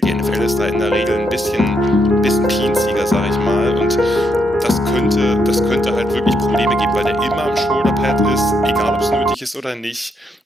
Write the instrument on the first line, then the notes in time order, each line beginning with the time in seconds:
grand piano
0.03 C#2
0.23 G#4
0.39 F4
0.57 G#4
0.75 F4
0.92 C5
1.09 G#4
1.28 C5
1.45 G#4
1.59 C#2
1.77 F4
1.93 G#2
2.11 G#4
2.27 F4
2.44 C5
2.62 G#4
2.76 C5
2.94 G#4
3.12 C#2
3.29 G#4
3.46 F4
3.64 G#4
3.81 F4
3.98 A#4
4.15 G#4
4.34 A#4
4.53 G#4
4.69 C#2
4.87 F4
5.03 G#2
5.21 G#4
5.39 F4
5.57 A#4
5.74 G#4
5.92 A#4
6.10 G#4
6.26 C#2 G#5
6.42 G#4
6.54 F5
6.67 C6
6.79 G#5
6.93 G#4
7.05 F5
7.19 C6
7.31 F5
7.45 G#4
7.57 F5
7.70 C6
7.85 C#2 G#5
7.98 G#4
8.09 F5
8.19 G#2
8.25 C6
8.37 G#5
8.51 G#4
8.63 F5
8.76 C6
8.88 F5
9.01 G#4
9.13 F5
9.26 C6